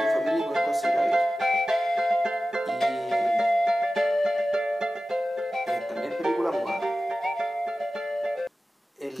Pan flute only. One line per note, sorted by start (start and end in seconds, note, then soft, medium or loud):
0.00 0.37 E5 medium
0.55 0.81 F5 loud
0.82 1.35 F5 medium
1.40 1.66 G5 loud
1.68 2.49 F5 loud
2.81 2.87 F5 loud
3.09 3.91 F5 loud
3.95 4.77 D5 loud
5.09 5.54 C5 medium
5.53 5.66 G5 medium
5.66 5.80 F5 medium
5.80 6.11 D5 medium
6.09 6.23 C5 medium
6.24 6.50 A#4 medium
6.52 6.65 D5 medium
6.66 6.79 G5 medium
6.80 7.23 F5 medium
7.21 7.35 G5 medium
7.35 7.80 F5 medium
7.79 7.92 D5 medium
7.92 8.38 D5 medium
8.36 8.47 C5 medium